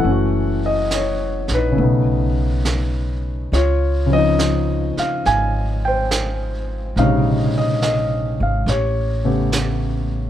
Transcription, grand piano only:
0.00 1.75 E3 soft
0.00 1.74 A3 soft
0.00 1.48 A4 medium
0.00 0.60 F#5 medium
0.07 1.79 C#4 soft
0.11 1.81 F#4 soft
0.66 0.94 D#5 medium
0.94 1.47 C#5 medium
1.54 1.81 D#4 soft
1.54 3.22 B4 medium
1.72 3.49 C#3 soft
1.76 3.51 A3 soft
1.76 3.53 B3 soft
1.83 3.55 D#4 soft
3.53 5.22 F4 soft
3.53 4.13 C#5 medium
4.06 6.93 C#3 soft
4.06 6.95 F3 soft
4.13 6.97 C4 soft
4.13 4.94 D#5 medium
4.17 6.98 D#4 medium
4.99 5.26 F5 medium
5.26 6.93 F5 medium
5.26 5.86 G#5 medium
5.85 6.94 C5 medium
5.85 7.00 G5 medium
6.98 8.68 C3 soft
6.98 8.67 C#3 soft
6.98 8.67 G#3 soft
6.98 8.67 D#4 medium
6.98 8.64 C#5 soft
6.98 7.57 F5 medium
7.58 7.81 D#5 medium
7.83 8.41 D#5 medium
8.43 8.69 F5 medium
8.69 9.24 G4 soft
8.69 10.06 C#5 medium
9.24 10.30 C#3 soft
9.24 10.30 A3 soft
9.24 10.30 B3 soft
9.24 10.30 G4 soft

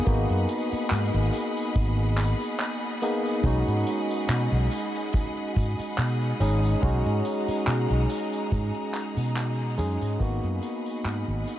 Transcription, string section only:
0.00 10.17 G#4 medium
0.00 10.17 D#5 medium
0.00 10.17 F#5 medium
0.00 6.79 B5 medium
6.83 10.17 A#5 medium
10.21 11.58 G#4 medium
10.21 11.58 D#5 medium
10.21 11.58 F#5 medium
10.21 11.58 B5 medium

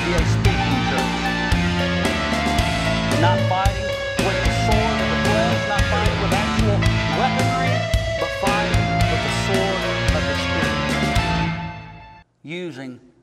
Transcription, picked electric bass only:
0.00 0.17 A#1 medium
0.19 0.44 A1 loud
0.45 1.48 A#1 medium
1.52 2.02 F2 medium
2.05 2.55 D2 medium
2.59 3.09 A1 medium
3.13 3.38 A1 medium
4.19 4.44 A#1 medium
4.46 4.71 A1 medium
4.72 5.22 D2 medium
5.26 5.51 A1 loud
5.53 muted picked electric bass stroke soft
5.79 6.04 F2 medium
6.06 6.31 A1 loud
6.34 6.58 D2 loud
6.60 6.85 A1 loud
6.86 7.36 A1 medium
7.41 7.66 A1 medium
8.48 8.73 A#1 loud
8.74 8.99 A1 loud
9.01 10.04 A#1 medium
10.08 10.58 F2 medium
10.63 11.12 D2 medium
11.16 11.41 A1 medium

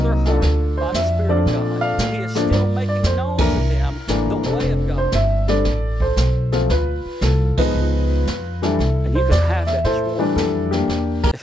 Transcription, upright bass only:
0.00 0.40 C2 medium
0.41 0.92 D2 medium
0.92 1.44 F2 medium
1.46 1.97 A#2 medium
1.98 2.49 A2 medium
2.51 3.02 G2 medium
3.03 3.54 F2 medium
3.55 3.88 C2 medium
3.91 muted upright bass stroke soft
4.08 4.27 A1 medium
4.25 4.42 G1 soft
4.43 4.59 E1 medium
4.60 5.11 F1 medium
5.13 5.64 G1 medium
5.65 6.16 A1 medium
6.16 6.68 B1 medium
6.69 7.02 D2 medium
7.05 muted upright bass stroke soft
7.21 7.55 C2 medium
7.57 muted upright bass stroke soft
7.75 8.25 C#2 medium
8.26 8.77 F2 medium
8.79 9.30 C2 medium
9.31 9.82 E2 medium
9.84 10.35 A2 medium
10.36 10.87 F2 medium
10.88 11.32 E2 medium

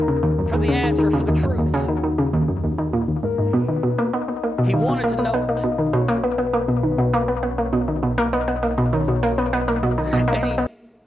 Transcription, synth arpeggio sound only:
0.08 0.18 C#3 medium
0.23 0.38 D#2 loud
0.38 0.53 F#2 medium
0.53 0.68 D#2 loud
0.68 0.79 C#3 loud
0.83 0.94 D#3 medium
0.98 1.09 D#3 medium
1.13 1.24 C#3 medium
1.28 1.43 D#2 loud
1.43 1.58 F#2 medium
1.58 1.73 D#2 loud
1.74 1.84 C#3 loud
1.88 1.99 D#3 medium
2.03 2.14 D#3 medium
2.18 2.29 C#3 medium
2.33 2.48 D#2 loud
2.48 2.63 F#2 medium
2.64 2.78 D#2 medium
2.78 2.93 D#3 medium
2.93 3.08 A#2 medium
3.08 3.18 D#2 medium
3.23 3.33 G#2 medium
3.38 3.53 G#2 medium
3.53 3.68 B2 loud
3.69 3.83 D#3 medium
3.83 3.98 B2 loud
3.99 4.09 A#3 loud
4.14 4.24 B3 medium
4.28 4.39 B3 medium
4.44 4.54 A#3 medium
4.58 4.73 B2 loud
4.74 4.88 D#3 medium
4.89 5.03 B2 loud
5.04 5.14 A#3 loud
5.19 5.29 B3 medium
5.34 5.44 B3 medium
5.49 5.59 A#3 medium
5.64 5.78 B2 loud
5.78 5.93 D#3 medium
5.93 6.08 B2 loud
6.08 6.19 A#3 loud
6.23 6.34 B3 medium
6.38 6.48 B3 medium
6.53 6.63 A#3 medium
6.68 6.83 B2 loud
6.83 6.98 D#3 medium
6.98 7.13 B2 loud
7.13 7.24 A#3 loud
7.28 7.38 B3 medium
7.43 7.53 B3 medium
7.58 7.68 A#3 medium
7.73 7.87 B2 loud
7.88 8.02 D#3 medium
8.03 8.17 B2 loud
8.18 8.28 A#3 loud
8.33 8.43 B3 medium
8.48 8.58 B3 medium
8.63 8.73 A#3 medium
8.78 8.92 B2 loud
8.93 9.08 D#3 medium
9.08 9.23 B2 loud
9.23 9.33 A#3 loud
9.38 9.48 B3 medium
9.53 9.63 B3 medium
9.68 9.78 A#3 medium
9.83 9.98 B2 loud
9.98 10.13 D#3 medium
10.13 10.27 B2 loud
10.28 10.38 A#3 loud
10.43 10.53 B3 medium
10.58 10.67 B3 medium

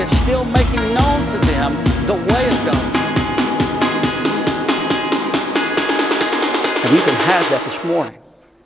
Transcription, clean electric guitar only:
0.77 2.22 A#3 medium
0.77 2.22 A#4 medium
2.29 2.87 G#3 medium
2.29 2.87 G#4 medium
2.95 3.15 G#3 medium
2.95 3.15 G#4 medium
3.16 3.74 G#3 medium
3.16 3.74 G#4 medium
3.81 4.02 G#3 medium
3.81 4.02 G#4 medium
4.03 4.61 G#3 medium
4.03 4.61 G#4 medium
4.69 4.89 G#3 medium
4.69 4.89 G#4 medium
4.90 5.48 G#3 medium
4.90 5.48 G#4 medium
5.56 5.76 G#3 medium
5.56 5.76 G#4 medium
5.77 6.19 G#3 medium
5.77 6.19 G#4 medium
6.21 6.63 G#3 medium
6.21 6.63 G#4 medium
6.64 7.06 G#3 medium
6.64 7.06 G#4 medium
7.08 7.50 G#3 medium
7.08 7.50 G#4 medium

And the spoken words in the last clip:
is still making known to them the way of God. And you can have that this morning